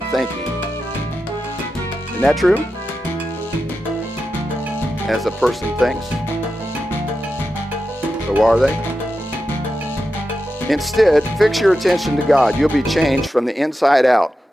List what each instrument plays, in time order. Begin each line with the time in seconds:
Already playing: fingered electric bass B1
0.00 horn section E4 B4 E5
0.14 upright piano B3 B4, high bongo, high conga
0.30 horn section D4 B4 D5, high bongo, high conga, high timbale, short guiro
0.46 fingered electric bass A#1, upright piano G#3 G#4, high bongo, high conga, high timbale, short guiro
0.62 high bongo, high conga, high timbale, long guiro, claves
0.79 horn section G3 E4 G4, upright piano D4 D5, high conga
0.94 fingered electric bass A1, high bongo, low bongo, high conga, high timbale, low timbale, short guiro, claves
1.11 upright piano E4 E5, high bongo, high conga, short guiro
1.27 horn section G#3 E4 G#4, upright piano G#3 G#4, high bongo, high conga, long guiro
1.43 upright piano C#4 C#5, high bongo, high conga, high timbale
1.59 horn section B3 G#4 B4, high bongo, high conga, high timbale, short guiro, claves
1.75 fingered electric bass F#1, upright piano F#3 F#4, horn section A#3 F#4 A#4, high bongo, high conga, short guiro
1.91 high bongo, high conga, high timbale, long guiro
2.08 upright piano A#3 A#4, horn section A#3 F#4 A#4, high conga, high timbale, claves
2.23 fingered electric bass B1, upright piano C#4 C#5, high bongo, low bongo, high conga, short guiro
2.40 upright piano A3 A4, high bongo, high conga, high timbale, short guiro
2.56 horn section A3 F4 A4, high bongo, high conga, high timbale, long guiro, claves
2.72 horn section G3 E4 G4, upright piano B3 B4, high bongo, high conga
2.88 high bongo, high conga, high timbale, short guiro
3.04 fingered electric bass E2, upright piano E3 E4, horn section G#3 E4 G#4, high conga, high timbale, short guiro
3.20 high conga, high timbale, long guiro, claves
3.37 upright piano G#3 G#4, high conga, high timbale
3.52 fingered electric bass A1, low bongo, high conga, high timbale, short guiro, claves
3.69 upright piano C4 C5, low bongo, high conga, low timbale, short guiro
3.85 upright piano E3 E4 E5, cowbell, high conga, low agogo, long guiro
4.01 upright piano A3 A4 C5, high conga
4.17 cowbell, high conga, low agogo, short guiro, claves
4.33 fingered electric bass D2, upright piano F3 F4 F5, cowbell, high conga, short guiro
4.49 upright piano A3 A4 D5, cowbell, high conga, low agogo, long guiro
4.66 upright piano A3 A4 D5, high conga, low agogo, claves
4.81 fingered electric bass G1, cowbell, high conga, low timbale, short guiro
4.98 upright piano G3 G4 G5, cowbell, high conga, low agogo, short guiro
5.13 cowbell, high conga, low agogo, long guiro, claves
5.31 upright piano B3 B4 D5, high conga
5.46 cowbell, high conga, low agogo, short guiro
5.62 fingered electric bass E1, upright piano G#3 G#4 G#5, low agogo, short guiro
5.78 cowbell, high conga, low conga, low agogo, long guiro, claves
5.95 upright piano B3 B4 D5, high conga, low conga
6.10 fingered electric bass A1, cowbell, high conga, low agogo, short guiro, claves
6.27 upright piano E3 E4 E5, cowbell, high conga, short guiro
6.43 upright piano E3 E4 E5, cowbell, high conga, low agogo, long guiro
6.59 upright piano A3 A4 C5, high conga
6.75 cowbell, high conga, low agogo, short guiro, claves
6.91 fingered electric bass D2, upright piano F3 F4 F5, cowbell, high conga, short guiro
7.07 upright piano A3 A4 D5, cowbell, high conga, low agogo, long guiro
7.23 upright piano A3 A4 D5, high conga, low agogo, claves
7.38 fingered electric bass G1, cowbell, high conga, low timbale, short guiro
7.54 upright piano G3 G4 G5, cowbell, high conga, low agogo, short guiro
7.71 cowbell, high conga, low agogo, long guiro, claves
7.87 upright piano B3 B4 D5, high conga
8.03 cowbell, high conga, high timbale, low agogo, short guiro
8.14 high timbale
8.20 fingered electric bass E1, upright piano G#3 G#4 G#5, low agogo, short guiro
8.36 cowbell, high conga, low conga, low agogo, long guiro, claves
8.46 low timbale
8.51 fingered electric bass G#1, upright piano B3 B4 D5, high conga
8.57 low timbale
8.67 fingered electric bass A1, cowbell, high conga, low timbale, low agogo, short guiro, claves
8.78 low timbale
8.83 upright piano E3 E4 E5, cowbell, high conga, short guiro
8.90 low timbale
8.99 upright piano E3 E4 E5, cowbell, high conga, low agogo, long guiro
9.17 upright piano A3 A4 C5, high conga
9.32 cowbell, high conga, low agogo, short guiro, claves
9.48 fingered electric bass D2, upright piano F3 F4 F5, cowbell, high conga, short guiro
9.65 upright piano A3 A4 D5, cowbell, high conga, low agogo, long guiro
9.81 upright piano A3 A4 D5, high conga, low agogo, claves
9.96 fingered electric bass G1, cowbell, high conga, low timbale, short guiro
10.13 upright piano G3 G4 G5, cowbell, high conga, low agogo, short guiro
10.29 cowbell, high conga, low agogo, long guiro, claves
10.45 upright piano B3 B4 D5, high conga
10.61 cowbell, high conga, low agogo, short guiro
10.76 fingered electric bass E1, upright piano G#3 G#4 G#5, low agogo, short guiro
10.93 cowbell, high conga, low conga, low agogo, long guiro, claves
11.10 upright piano B3 B4 D5, high conga, low conga
11.25 fingered electric bass A1, cowbell, high conga, low agogo, short guiro, claves
11.41 upright piano E3 E4 E5, cowbell, high conga, short guiro
11.56 upright piano E3 E4 E5, cowbell, high conga, low agogo, long guiro
11.73 upright piano A3 A4 C5, high conga
11.89 cowbell, high conga, low agogo, short guiro, claves
12.04 fingered electric bass D2, upright piano F3 F4 F5, cowbell, high conga, short guiro
12.21 upright piano A3 A4 D5, cowbell, high conga, low agogo, long guiro
12.37 upright piano A3 A4 D5, high conga, low agogo, claves
12.53 fingered electric bass G1, cowbell, high conga, short guiro
12.69 upright piano G3 G4 G5, cowbell, low agogo, short guiro
12.85 fingered electric bass G1, upright piano D4 G4 B4, cowbell, high conga, high timbale, long guiro, claves
13.01 fingered electric bass G1, upright piano D4 G4 B4, cowbell, high conga, high timbale, long guiro, claves
13.17 fingered electric bass G1, upright piano D4 G4 B4, cowbell, high conga, high timbale, long guiro, claves